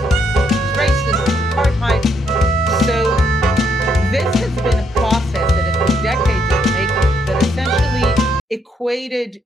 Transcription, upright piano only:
0.02 0.10 G4 medium
0.02 0.10 B4 medium
0.02 0.10 C#5 medium
0.34 0.42 G4 medium
0.34 0.42 B4 medium
0.34 0.42 C#5 medium
0.72 0.76 B4 soft
0.72 0.77 C#5 soft
0.79 0.87 G4 medium
0.79 0.87 B4 medium
0.79 0.87 C#5 medium
1.11 1.15 B4 soft
1.11 1.16 C#5 soft
1.18 1.25 G4 medium
1.18 1.25 B4 medium
1.18 1.26 C#5 medium
1.50 1.54 B4 soft
1.50 1.54 C#5 soft
1.57 1.64 G4 medium
1.57 1.64 B4 medium
1.57 1.64 C#5 medium
1.88 1.95 G4 medium
1.88 1.96 B4 medium
1.88 1.96 C#5 loud
2.27 2.31 B4 soft
2.27 2.31 C#5 soft
2.34 2.41 G4 medium
2.34 2.41 B4 medium
2.34 2.42 C#5 medium
2.65 2.69 B4 soft
2.65 2.70 C#5 soft
2.71 2.79 G4 medium
2.71 2.79 B4 medium
2.71 2.80 C#5 medium
3.03 3.07 B4 soft
3.03 3.08 C#5 soft
3.10 3.17 G4 medium
3.10 3.18 B4 medium
3.10 3.18 C#5 medium
3.42 3.49 F#4 medium
3.42 3.49 C5 medium
3.42 3.50 E5 medium
3.80 3.84 C5 soft
3.80 3.84 E5 soft
3.87 3.94 F#4 medium
3.87 3.94 C5 medium
3.87 3.95 E5 medium
4.18 4.22 C5 medium
4.18 4.23 E5 medium
4.24 4.32 F#4 medium
4.24 4.33 C5 medium
4.24 4.33 E5 medium
4.57 4.61 C5 soft
4.57 4.61 E5 medium
4.64 4.71 F#4 medium
4.64 4.71 C5 medium
4.64 4.72 E5 medium
4.95 5.02 G4 medium
4.95 5.03 B4 medium
4.95 5.03 C#5 loud
5.34 5.38 B4 soft
5.34 5.38 C#5 soft
5.41 5.48 G4 medium
5.41 5.48 B4 medium
5.41 5.49 C#5 medium
5.73 5.76 B4 soft
5.73 5.77 C#5 soft
5.80 5.86 G4 medium
5.80 5.87 B4 medium
5.80 5.87 C#5 medium
6.11 6.15 B4 soft
6.11 6.15 C#5 soft
6.18 6.25 G4 medium
6.18 6.25 B4 medium
6.18 6.26 C#5 medium
6.50 6.56 G4 medium
6.50 6.57 B4 medium
6.50 6.57 C#5 medium
6.88 6.91 B4 soft
6.88 6.92 C#5 soft
6.95 7.02 G4 medium
6.95 7.02 B4 medium
6.95 7.02 C#5 medium
7.26 7.30 B4 medium
7.26 7.30 C#5 medium
7.33 7.40 G4 medium
7.33 7.40 B4 medium
7.33 7.41 C#5 medium
7.64 7.68 B4 soft
7.64 7.68 C#5 soft
7.71 7.78 G4 medium
7.71 7.78 B4 medium
7.71 7.79 C#5 medium
8.01 8.09 G4 medium
8.01 8.09 B4 medium
8.01 8.09 C#5 medium

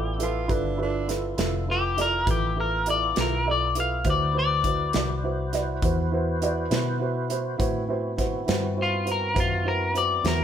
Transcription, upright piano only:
0.00 0.12 E4 soft
0.00 0.12 F4 soft
0.00 0.13 A4 soft
0.00 0.13 D5 medium
0.18 0.42 E4 medium
0.18 0.42 F4 soft
0.18 0.42 A4 medium
0.18 0.43 B4 medium
0.48 0.71 E4 medium
0.48 0.71 F4 medium
0.48 0.72 A4 medium
0.48 0.72 B4 medium
0.77 1.01 E4 medium
0.77 1.01 F4 medium
0.77 1.02 A4 soft
0.77 1.02 B4 medium
1.07 1.31 E4 medium
1.07 1.31 F4 soft
1.07 1.31 A4 medium
1.07 1.31 B4 medium
1.37 1.60 E4 medium
1.37 1.61 F4 medium
1.37 1.61 A4 medium
1.37 1.61 B4 medium
1.68 1.91 E4 soft
1.68 1.91 F4 soft
1.68 1.91 A4 soft
1.68 1.91 B4 medium
1.96 2.20 E4 soft
1.96 2.20 F4 soft
1.96 2.20 A4 soft
1.96 2.21 D5 medium
2.26 2.49 E4 soft
2.26 2.50 F4 soft
2.26 2.50 A4 soft
2.26 2.50 B4 medium
2.56 2.79 E4 soft
2.56 2.79 F4 soft
2.56 2.80 A4 soft
2.56 2.80 B4 soft
2.86 3.09 E4 soft
2.86 3.09 F4 soft
2.86 3.10 A4 soft
2.86 3.10 D5 soft
3.15 3.38 E4 soft
3.15 3.39 F4 soft
3.15 3.39 A4 soft
3.15 3.39 B4 medium
3.45 3.68 E4 soft
3.45 3.69 F4 soft
3.45 3.69 A4 soft
3.45 3.69 D5 medium
3.75 3.98 E4 soft
3.75 3.98 F4 soft
3.75 3.99 A4 soft
3.75 3.99 B4 soft
4.05 4.27 E4 medium
4.05 4.28 F#4 medium
4.05 4.28 B4 soft
4.05 4.28 C5 medium
4.33 4.57 E4 soft
4.33 4.57 F#4 soft
4.33 4.57 B4 soft
4.33 4.57 C5 medium
4.64 4.87 E4 soft
4.64 4.87 F#4 soft
4.64 4.87 B4 soft
4.64 4.88 C5 medium
4.94 5.16 E4 soft
4.94 5.17 F#4 soft
4.94 5.17 B4 soft
4.94 5.17 D5 soft
5.24 5.46 E4 medium
5.24 5.46 F#4 medium
5.24 5.46 B4 soft
5.24 5.46 C5 medium
5.52 5.75 E4 medium
5.52 5.76 F#4 soft
5.52 5.76 B4 soft
5.52 5.76 D5 medium
5.82 6.05 E4 medium
5.82 6.05 F#4 soft
5.82 6.05 B4 medium
5.82 6.06 C5 medium
6.12 6.34 E4 medium
6.12 6.35 F#4 medium
6.12 6.35 B4 medium
6.12 6.35 C5 medium
6.41 6.64 E4 medium
6.41 6.64 F#4 medium
6.41 6.64 B4 medium
6.41 6.65 D5 medium
6.70 6.93 E4 medium
6.70 6.93 F#4 medium
6.70 6.93 B4 medium
6.70 6.94 C5 medium
7.00 7.23 E4 medium
7.00 7.23 F#4 medium
7.00 7.23 B4 soft
7.00 7.24 C5 medium
7.29 7.52 E4 medium
7.29 7.52 F#4 soft
7.29 7.53 B4 medium
7.29 7.53 C5 medium
7.58 7.81 E4 medium
7.58 7.81 F#4 medium
7.58 7.82 B4 medium
7.58 7.82 C5 medium
7.88 8.11 E4 medium
7.88 8.12 F#4 medium
7.88 8.12 B4 medium
7.88 8.12 C5 medium
8.17 8.40 E4 medium
8.17 8.41 F#4 medium
8.17 8.41 B4 soft
8.17 8.41 C5 medium
8.46 8.70 E4 medium
8.46 8.70 F#4 medium
8.46 8.70 B4 medium
8.46 8.70 C5 medium
8.76 8.99 E4 medium
8.76 9.00 F#4 soft
8.76 9.00 B4 soft
8.76 9.00 C5 medium
9.05 9.28 E4 soft
9.05 9.29 F#4 soft
9.05 9.29 B4 soft
9.05 9.29 C5 medium
9.34 9.58 E4 medium
9.34 9.58 F#4 soft
9.34 9.58 B4 soft
9.34 9.58 C5 medium
9.65 9.88 E4 medium
9.65 9.88 F#4 soft
9.65 9.88 B4 soft
9.65 9.88 C5 medium
9.94 10.17 E4 medium
9.94 10.17 F#4 soft
9.94 10.18 B4 soft
9.94 10.18 C5 medium
10.24 10.43 E4 medium
10.24 10.43 F#4 soft
10.24 10.43 B4 soft
10.24 10.43 C5 medium

